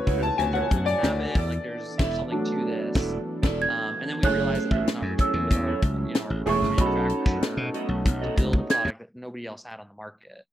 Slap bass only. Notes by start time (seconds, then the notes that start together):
0.07 C#2
0.39 D2
0.71 F#2
1.03 D2
1.35 E2
1.99 E1
2.95 E1
3.43 E1
4.23 F#1
4.71 A1
4.87 muted slap bass stroke
5.02 F#2
5.34 E2
5.50 E2
5.82 C#2
6.30 A1
6.46 E1
6.62 F#1
6.78 B1
7.26 F#2
7.41 muted slap bass stroke
7.57 B2
7.89 B1
8.06 B1
8.37 C#2
8.85 D#2